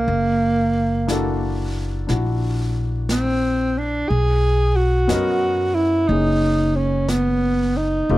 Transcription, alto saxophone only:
0.00 1.78 A#3 medium
3.12 3.80 C4 medium
3.78 4.10 D4 medium
4.09 4.78 G#4 loud
4.76 5.76 F#4 medium
5.75 6.10 E4 medium
6.08 6.77 D#4 medium
6.76 7.11 C#4 medium
7.09 7.78 B3 medium
7.77 8.17 D#4 medium

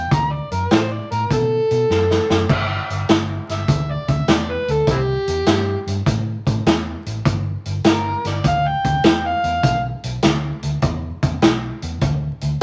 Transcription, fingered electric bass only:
0.11 0.39 D2 medium
0.52 0.65 F#2 medium
0.71 0.99 A2 medium
1.12 1.25 A2 medium
1.31 1.59 B2 medium
1.71 1.84 B2 medium
1.90 2.18 F#2 medium
2.30 2.44 F#2 medium
2.49 2.77 G1 medium
2.90 3.03 G1 medium
3.09 3.37 G1 medium
3.50 3.63 G1 medium
3.68 3.96 D2 medium
4.09 4.22 D2 medium
4.28 4.56 E2 medium
4.68 4.82 D2 medium
4.87 5.16 C2 medium
5.28 5.41 E2 medium
5.47 5.75 G2 medium
5.87 6.01 G2 medium
6.07 6.35 A2 medium
6.47 6.60 A2 medium
6.66 6.94 E2 medium
7.06 7.20 A1 medium
7.26 7.54 G1 medium
7.66 7.79 G1 medium
7.85 8.13 G1 medium
8.25 8.39 G1 medium
8.45 8.73 D2 medium
8.85 8.98 D2 medium
9.05 9.33 E2 medium
9.44 9.58 E2 medium
9.64 9.92 B1 medium
10.04 10.18 B1 medium
10.23 10.51 D2 medium
10.63 10.77 D2 medium
10.83 11.11 E2 medium
11.23 11.36 E2 medium
11.42 11.70 B1 medium
11.83 11.96 E2 medium
12.02 12.30 D2 medium
12.42 12.56 D2 medium

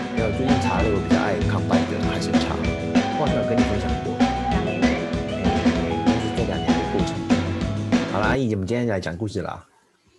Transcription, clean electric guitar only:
0.17 0.47 D5 medium
0.47 0.63 G5 loud
0.64 0.77 A5 medium
0.78 1.38 E5 loud
2.63 2.94 D5 medium
2.95 3.10 G5 loud
3.11 3.26 G5 medium
3.27 3.87 D#5 loud
4.20 4.50 G5 loud
4.51 4.66 E5 loud
4.67 4.82 E5 medium
4.83 5.28 D5 loud
5.28 5.44 E5 medium
5.45 5.58 G5 medium
5.58 5.74 E5 loud
5.90 6.20 G#5 medium
6.20 6.37 F#5 medium
6.37 6.51 E5 medium
6.51 6.67 F#5 medium
6.67 7.28 G#5 medium

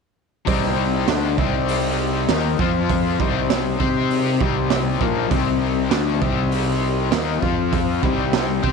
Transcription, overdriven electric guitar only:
0.47 1.06 C3 medium
0.47 1.07 G3 loud
0.47 1.07 C4 loud
1.08 1.37 D3 medium
1.08 1.37 A3 medium
1.08 1.38 D4 loud
1.38 2.28 C3 medium
1.38 2.28 G3 medium
1.38 2.28 C4 medium
2.29 2.58 D#3 medium
2.29 2.58 A#3 medium
2.29 2.59 D#4 medium
2.60 3.19 F3 medium
2.60 3.19 C4 medium
2.60 3.20 F4 loud
3.20 3.79 C3 medium
3.20 3.79 G3 loud
3.20 3.78 C4 medium
3.80 4.39 C4 loud
3.80 4.40 G4 medium
3.80 4.40 C5 loud
4.40 5.00 C3 medium
4.40 5.00 G3 loud
4.40 5.00 C4 loud
5.01 5.29 A#2 medium
5.01 5.30 F3 medium
5.01 5.31 A#3 loud
5.30 5.90 C3 medium
5.30 5.90 G3 medium
5.30 5.91 C4 loud
5.90 6.20 D3 medium
5.90 6.21 A3 medium
5.90 6.21 D4 loud
6.21 7.11 C3 medium
6.21 7.12 G3 medium
6.21 7.12 C4 medium
7.12 7.42 D#3 loud
7.12 7.42 A#3 loud
7.12 7.43 D#4 loud
7.42 8.02 F3 medium
7.42 8.02 C4 medium
7.42 8.02 F4 medium
8.02 8.62 C3 medium
8.02 8.63 G3 medium
8.02 8.62 C4 loud
8.63 8.72 C4 medium
8.63 8.72 G4 loud
8.63 8.72 C5 medium

